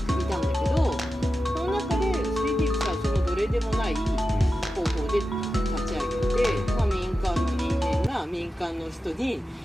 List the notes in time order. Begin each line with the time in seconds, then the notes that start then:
Already playing: G#3 E4 F#4
0.08 C#2 B3 C#4 E4 C#5 C#6, closed hi-hat
0.20 closed hi-hat
0.32 B5, closed hi-hat
0.42 C#2 B3 C#4 E4, closed hi-hat
0.54 A5, closed hi-hat
0.66 C#2, closed hi-hat
0.77 B3 C#4 E4, kick, closed hi-hat, open hi-hat
0.85 B5, closed hi-hat
0.92 closed hi-hat
1.00 clap, closed hi-hat
1.11 closed hi-hat
1.22 C#2 B3 C#4 E4 B4, closed hi-hat
1.34 closed hi-hat
1.45 C#6, closed hi-hat
1.57 closed hi-hat
1.68 B3 C#4 E4 B5
1.80 closed hi-hat
1.90 A1 A3 C#4 G#4 A4 A5, closed hi-hat
2.02 closed hi-hat
2.14 D#6, closed hi-hat
2.24 A3 C#4 A4, closed hi-hat
2.36 C#6, closed hi-hat
2.47 closed hi-hat
2.58 A1 A3 C#4 A4, closed hi-hat
2.67 D#6, closed hi-hat
2.74 closed hi-hat
2.81 C#6, clap, closed hi-hat
2.93 A2, closed hi-hat
3.04 A1 A3 C#4 G#4 C#5 D#6, closed hi-hat
3.16 kick, closed hi-hat
3.27 E6, closed hi-hat
3.39 closed hi-hat
3.50 A1
3.61 closed hi-hat
3.72 F#1 A3 E4 F#4 E5 C#6, closed hi-hat
3.84 closed hi-hat
3.95 B5, closed hi-hat
4.06 F#1 A3 E4 F#4, closed hi-hat
4.18 A5, closed hi-hat
4.29 F#1, closed hi-hat
4.40 A3 E4 F#4, kick, open hi-hat
4.52 B5
4.63 clap, closed hi-hat
4.75 closed hi-hat
4.85 A1 A3 E4 A4, clap, closed hi-hat
4.97 closed hi-hat
5.09 C#6, closed hi-hat
5.20 closed hi-hat
5.31 A3 E4 F#4 B5
5.43 closed hi-hat
5.54 E1 G#3 E4 F#4 B4 E6, closed hi-hat
5.66 closed hi-hat
5.77 D#6, closed hi-hat
5.88 G#3 E4 F#4, closed hi-hat
6.00 F#1 C#6, closed hi-hat
6.11 closed hi-hat
6.22 E1 G#3 E4 F#4, closed hi-hat
6.30 D#6, closed hi-hat
6.38 closed hi-hat
6.45 C#6, clap, closed hi-hat
6.57 closed hi-hat
6.67 E1 G#3 E4 F#4 D#5 D#6, closed hi-hat
6.79 kick, closed hi-hat
6.91 E6, closed hi-hat
7.02 closed hi-hat
7.13 E1
7.25 closed hi-hat
7.36 C#2 B3 C#4 E4 C#5 C#6, closed hi-hat
7.48 closed hi-hat
7.59 B5, closed hi-hat
7.70 C#2 B3 C#4 E4, closed hi-hat
7.82 A5, closed hi-hat
7.93 C#2, closed hi-hat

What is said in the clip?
いたんだけど、その中で 3DX はそのどれでもないうん。方法で立ち上げて、うん。まあ、民間の人間が民間の人に